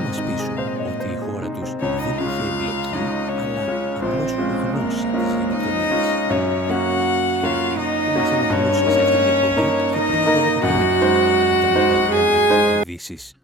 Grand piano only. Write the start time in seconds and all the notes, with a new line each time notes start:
Already playing: G#2 D#3 G#3 C4
0.18 D#4
0.39 G#4
0.58 C5
0.80 D#5
1.00 C5
1.22 G#4
1.42 D#4
1.62 C4
1.82 C#2
2.20 G#3 C#4 F4
2.95 G#3 C#4 F4
3.68 G#3 C#4 F4
4.02 A#1
4.38 G#3 C#4 F4
5.13 G#3 C#4 F4
5.90 G#3 C#4 F4
6.30 F#2
6.69 A#3 C#4 F#4
7.43 A#3 C#4 F#4
8.15 A#3 C#4 F#4
8.50 G2
8.86 A#3 D#4 A#4
9.57 A#3 D#4 A#4
10.26 A#3 D#4 A#4
10.63 F#2
11.01 G#3 D#4 C5
11.75 G#3 D#4 C5
12.50 G#3 D#4 C5